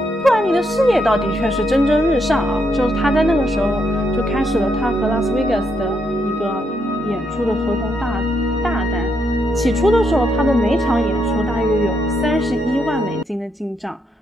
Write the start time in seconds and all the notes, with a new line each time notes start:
Already playing: D#3 G3 C4 F4 A#4 D#5 D#6
0.12 F#1 G#3
0.73 C#4
2.26 F#4
6.58 A#1 A#3 A#4 A#5
7.37 D#4
8.44 G#4
9.50 C#5
13.01 G1 C4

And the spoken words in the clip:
布兰妮的事业倒的确是蒸蒸日上啊，就是他在那个时候就开始了他和拉斯维加斯的一个演出的合同大大单。起初的时候，他的每场演出大约有三十一万美金的进账，